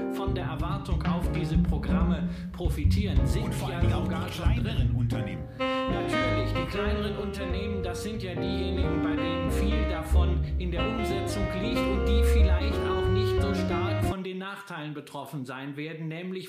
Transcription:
Already playing: grand piano G3 C4 F4 A#4 D5
0.27 upright bass A#2
0.40 upright bass C3
0.59 upright bass D#3
0.72 upright bass C#3
0.91 upright bass D#3
1.05 upright bass F3
1.23 upright bass D3, grand piano F3 A#3 D#4 G#4 C#5
1.35 upright bass D#3
1.55 upright bass F3
1.69 upright bass G#3
1.89 grand piano F3 A#3 D#4 G#4 C#5, upright bass F#3
2.00 upright bass F3
2.65 upright bass C#3
2.84 upright bass F#2
2.97 upright bass A#2
3.16 upright bass C#3, grand piano F3 A#3 D#4 G#4 C#5
3.29 upright bass C3
3.81 upright bass G#2, grand piano F3 A#3 D#4 G#4 C#5
3.95 upright bass F#2
4.45 upright bass A#2
4.58 upright bass C#3
4.78 upright bass A#2
5.11 grand piano D#3 G#3 C#4 F#4 C5
5.60 tenor saxophone C4
5.88 upright bass A#1, grand piano D#3 G#3 D4 G4 A#4, tenor saxophone F4
6.12 tenor saxophone D#4
6.20 upright bass G#1, grand piano F3 A#3 D#4 G#4 C5
6.52 upright bass C2, tenor saxophone C4
6.73 tenor saxophone G#3, muted upright bass stroke
6.85 upright bass D2
7.07 tenor saxophone G3
7.18 upright bass D#2
7.39 tenor saxophone C4
7.50 upright bass F2, tenor saxophone A#3
7.82 upright bass G2
8.14 upright bass A#2
8.36 grand piano G3 C4 F4 A#4 D5
8.46 upright bass D#2
8.76 upright bass G2, tenor saxophone C#4
8.83 grand piano D#3 G#3 D4 G4 A#4, tenor saxophone D4
9.11 upright bass F2
9.17 tenor saxophone C4
9.44 upright bass C2, grand piano G#3 D4 G4 C5 D#5
9.49 tenor saxophone A#3
9.70 tenor saxophone D#4
9.78 upright bass D#2
10.11 upright bass D2, grand piano G3 C4 F4 A#4 D5
10.44 upright bass C2
10.75 upright bass A#1, grand piano F3 A#3 D#4 G#4 D#5, tenor saxophone C4
10.97 tenor saxophone F4, muted upright bass stroke
11.09 upright bass G#1, grand piano D#3 G#3 C#4 F#4 C5
11.29 tenor saxophone D#4
11.41 upright bass A#1
11.62 grand piano F#3 C4 F4 A#4 D#5
11.73 upright bass C2, tenor saxophone C4
11.95 tenor saxophone A#3
12.05 upright bass C#2
12.38 upright bass D#2, tenor saxophone D#4
12.61 tenor saxophone C#4
12.70 upright bass F2, grand piano F3 A#3 D#4 G#4 C#5, tenor saxophone F#4
12.92 muted upright bass stroke
13.03 upright bass G#2
13.37 upright bass F#2, grand piano G#3 C#4 F#4 C5 F5, tenor saxophone C#4
13.57 tenor saxophone D#4
13.69 upright bass G#2, tenor saxophone F4
13.89 tenor saxophone D#4
14.02 upright bass F2, grand piano G#3 C#4 F#4 C5 F5, tenor saxophone F4

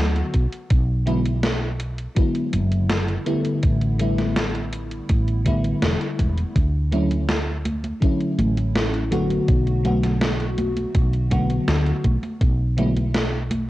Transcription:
Already playing: fretless electric bass D2, fm electric piano D3 F#3 A3 B3 F#4
0.16 closed hi-hat
0.34 fretless electric bass B1, kick, closed hi-hat
0.52 closed hi-hat
0.70 fretless electric bass B1, kick, closed hi-hat
1.06 fm electric piano D3 F#3 G#3 B3 E4, closed hi-hat
1.26 closed hi-hat
1.43 snare, closed hi-hat
1.80 closed hi-hat
1.98 closed hi-hat
2.15 fm electric piano D3 F#3 G#3 B3 E4, kick, closed hi-hat
2.35 closed hi-hat
2.53 fretless electric bass F#1, closed hi-hat
2.72 closed hi-hat
2.90 snare, closed hi-hat
3.08 closed hi-hat
3.26 fm electric piano D3 G3 A3 B3 E4, closed hi-hat
3.45 closed hi-hat
3.63 fretless electric bass A1, kick, closed hi-hat
3.81 closed hi-hat
3.98 fm electric piano D3 G3 A3 B3 E4, closed hi-hat
4.18 snare, closed hi-hat
4.36 snare, closed hi-hat
4.55 closed hi-hat
4.73 closed hi-hat
4.91 closed hi-hat
5.09 fretless electric bass A1, kick, closed hi-hat
5.28 closed hi-hat
5.45 fm electric piano D3 G3 A3 B3 E4, kick, closed hi-hat
5.64 closed hi-hat
5.82 fretless electric bass E1, snare, closed hi-hat
6.01 closed hi-hat
6.19 fretless electric bass E1, kick, closed hi-hat
6.38 closed hi-hat
6.56 fretless electric bass D2, kick, closed hi-hat, high conga
6.91 fm electric piano D3 F#3 A3 C#4 E4, closed hi-hat, high conga
7.11 closed hi-hat, high conga
7.29 snare, closed hi-hat, high conga
7.65 closed hi-hat, high conga
7.84 closed hi-hat, high conga
8.00 fm electric piano D3 F#3 A3 C#4 E4, kick, closed hi-hat, high conga
8.20 closed hi-hat
8.38 fretless electric bass A1, closed hi-hat, high conga
8.57 closed hi-hat, high conga
8.75 snare, closed hi-hat
8.94 closed hi-hat
9.11 fm electric piano D3 F#3 A3 B3 F#4, closed hi-hat, high conga
9.30 closed hi-hat, high conga
9.48 fretless electric bass B1, kick, closed hi-hat, high conga
9.67 closed hi-hat
9.83 fm electric piano D3 F#3 A3 B3 F#4, closed hi-hat, high conga
10.03 snare, closed hi-hat, high conga
10.21 snare, closed hi-hat, high conga
10.40 closed hi-hat
10.58 closed hi-hat, high conga
10.77 closed hi-hat, high conga
10.95 fretless electric bass B1, kick, closed hi-hat, high conga
11.13 closed hi-hat
11.30 fm electric piano D3 F#3 A3 B3 F#4, kick, closed hi-hat, high conga
11.50 closed hi-hat, high conga
11.68 fretless electric bass D2, snare, closed hi-hat, high conga
11.86 closed hi-hat
12.04 fretless electric bass B1, kick, closed hi-hat, high conga
12.23 closed hi-hat, high conga
12.41 fretless electric bass B1, kick, closed hi-hat, high conga
12.77 fm electric piano D3 F#3 G#3 B3 E4, closed hi-hat, high conga
12.97 closed hi-hat, high conga
13.14 snare, closed hi-hat, high conga
13.51 closed hi-hat, high conga

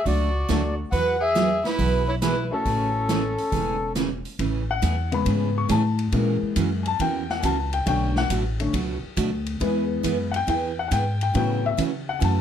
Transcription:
0.06 upright bass C#2, steel-string acoustic guitar D3 F#3 A3 D4 F#4, fiddle F#4, accordion D5, kick, open hi-hat
0.49 upright bass D2, steel-string acoustic guitar D3 F#3 A3 D4 F#4, upright piano F#3 A3 D4 F#4 A4, snare, closed hi-hat
0.91 upright bass E2, steel-string acoustic guitar E3 F#3 B3 F#4 G#4, fiddle B4, accordion F#5, kick, open hi-hat
1.20 fiddle G#4, accordion E5
1.35 steel-string acoustic guitar E3 F#3 B3 F#4 G#4, snare, closed hi-hat
1.65 fiddle E4, accordion B4, snare, open hi-hat
1.79 upright bass B1, steel-string acoustic guitar E3 F#3 B3 F#4 G#4, kick, open hi-hat
2.08 fiddle E4, accordion C#5
2.22 steel-string acoustic guitar E3 F#3 B3 F#4 G#4, fiddle E4, accordion B4, snare, closed hi-hat
2.51 upright piano A3 C#4 E4 F#4 A4, fiddle C#4, accordion A4
2.65 upright bass A1, steel-string acoustic guitar C#3 E3 A3 C#4 G#4, kick, open hi-hat
3.09 steel-string acoustic guitar C#3 E3 A3 C#4 G#4, snare, closed hi-hat
3.38 open hi-hat
3.52 upright bass E1, steel-string acoustic guitar C#3 E3 A3 C#4 G#4, kick, open hi-hat
3.95 steel-string acoustic guitar C#3 E3 A3 C#4 G#4, snare, closed hi-hat
4.25 open hi-hat
4.39 upright bass A1, steel-string acoustic guitar C#3 E3 A3 C#4 G#4, kick, ride
4.71 upright piano F#5
4.82 upright bass E2, steel-string acoustic guitar C#3 E3 A3 C#4 G#4, kick, hi-hat pedal, ride
5.12 upright piano C#3 G#3 B3 B5, ride
5.26 upright bass G#2, steel-string acoustic guitar C#3 E3 A3 C#4 G#4, kick, ride
5.58 upright piano C#6
5.69 upright bass A2, steel-string acoustic guitar C#3 E3 A3 C#4 G#4, upright piano A5, kick, hi-hat pedal, ride
5.99 ride
6.12 upright bass A#2, steel-string acoustic guitar E3 A#3 C#4 F#4 A#4, upright piano E3 G#3 A#3, kick, ride
6.43 muted upright bass stroke
6.56 upright bass F#2, steel-string acoustic guitar E3 A#3 C#4 F#4 A#4, kick, hi-hat pedal, ride
6.83 upright piano G#5, ride
6.88 upright piano A5
6.99 upright bass E2, steel-string acoustic guitar E3 A#3 C#4 F#4 A#4, upright piano G5, kick, ride
7.30 upright piano F#5, snare
7.40 upright bass C#2, steel-string acoustic guitar E3 A#3 C#4 F#4 A#4, upright piano G#5, kick, hi-hat pedal, ride
7.45 upright piano A5
7.73 upright piano G5, ride
7.86 upright bass B1, steel-string acoustic guitar B2 F#3 A3 D4 F#4, upright piano D3 A3 C#4 G5, kick, ride
8.16 upright piano F#5, snare
8.30 upright bass A1, steel-string acoustic guitar B2 F#3 A3 D4 F#4, kick, hi-hat pedal, ride
8.60 upright piano D3 A3 C#4, ride
8.73 upright bass C#2, steel-string acoustic guitar B2 F#3 A3 D4 F#4, kick, ride
9.03 muted upright bass stroke
9.17 upright bass D2, steel-string acoustic guitar B2 F#3 A3 D4 F#4, kick, hi-hat pedal, ride
9.46 ride
9.60 upright bass E2, steel-string acoustic guitar E3 B3 E4 G#4, upright piano E3 G#3 B3, kick, ride
10.03 upright bass F#2, steel-string acoustic guitar E3 B3 E4 G#4, kick, hi-hat pedal, ride
10.32 upright piano F#5, ride
10.36 upright piano G5
10.47 upright bass E2, steel-string acoustic guitar E3 B3 E4 G#4, upright piano G5, kick, ride
10.79 upright piano F#5
10.88 upright bass G#2, steel-string acoustic guitar E3 B3 E4 G#4, upright piano F#5, kick, hi-hat pedal, ride
10.93 upright piano G5
11.21 upright piano G5, ride
11.34 upright bass A2, steel-string acoustic guitar C#3 E3 A3 C#4 F#4, upright piano C#3 F#3 B3 G5, kick, ride
11.66 upright piano E5
11.77 steel-string acoustic guitar C#3 E3 A3 C#4 F#4, upright bass C#3, kick, hi-hat pedal, ride
12.09 upright piano F#5
12.19 upright bass F#2, steel-string acoustic guitar C#3 E3 A3 C#4 F#4, upright piano G#5, kick, ride
12.24 upright piano A5

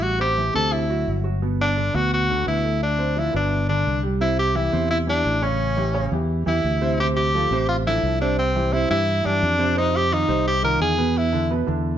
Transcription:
Already playing: fingered electric bass A1, grand piano G3 G4
0.02 tenor saxophone F#4
0.20 grand piano C4 C5, tenor saxophone G4
0.37 grand piano E3 E4
0.54 fingered electric bass D2, grand piano C3 C4, tenor saxophone A4
0.73 tenor saxophone E4
0.90 grand piano F#3 F#4
1.08 fingered electric bass G1
1.24 grand piano F#3 F#4
1.42 grand piano B2 B3
1.61 tenor saxophone D4
1.76 grand piano D3 D4
1.94 fingered electric bass D2, grand piano B2 B3, tenor saxophone F#4
2.14 tenor saxophone F#4
2.29 grand piano D3 D4
2.46 fingered electric bass D2, grand piano B2 B3, tenor saxophone E4
2.64 grand piano A3 A4
2.83 tenor saxophone D4
2.99 grand piano C4 C5
3.16 grand piano F3 F4, tenor saxophone E4
3.33 fingered electric bass G1, grand piano B2 B3, tenor saxophone D4
3.69 grand piano D3 D4, tenor saxophone D4
3.87 fingered electric bass C2
4.03 grand piano G3 G4
4.21 grand piano C3 C4 C5, tenor saxophone E4
4.39 tenor saxophone G4
4.55 grand piano E3 E4 G4, tenor saxophone E4
4.73 fingered electric bass E2, grand piano C3 C4 C5
4.90 tenor saxophone E4
5.07 grand piano E3 E4 G4, tenor saxophone D4
5.25 fingered electric bass A1
5.42 grand piano C#3 C#4 C#5, tenor saxophone C#4
5.77 grand piano E3 E4 G4
5.94 grand piano C#3 C#4 C#5
6.12 fingered electric bass E2, grand piano E3 E4 G4
6.46 fingered electric bass E2, grand piano E3 E4 G4, tenor saxophone E4
6.64 fingered electric bass D2
6.81 grand piano C3 C4 C5
7.00 grand piano C3 C4 C5, tenor saxophone G4
7.16 tenor saxophone G4
7.34 grand piano F3 F4 A4
7.51 fingered electric bass A1, grand piano C3 C4 C5
7.69 tenor saxophone F4
7.86 grand piano F3 D4 A4, tenor saxophone E4
8.03 fingered electric bass C2
8.21 grand piano C3 C4 C5, tenor saxophone D4
8.39 tenor saxophone C4
8.55 grand piano E3 E4 G4
8.72 grand piano C3 C4 C5, tenor saxophone E4
8.90 fingered electric bass G2, grand piano E3 E4 G4, tenor saxophone E4
9.24 fingered electric bass G2, grand piano E3 E4 G4, tenor saxophone D4
9.43 fingered electric bass F2
9.58 grand piano C3 C4 C5
9.76 grand piano C3 C4 C5, tenor saxophone D#4
9.96 tenor saxophone G4
10.11 grand piano D#3 D#4 F4, tenor saxophone D#4
10.28 fingered electric bass C2, grand piano C3 C4 C5
10.47 tenor saxophone G4
10.63 grand piano D#3 D#4 F4, tenor saxophone A#4
10.81 fingered electric bass E2, tenor saxophone G#4
10.98 grand piano B2 B3 B4
11.17 tenor saxophone E4
11.33 grand piano D3 D4 E4
11.50 grand piano B2 B3 B4
11.67 fingered electric bass E2, grand piano D3 D4 E4

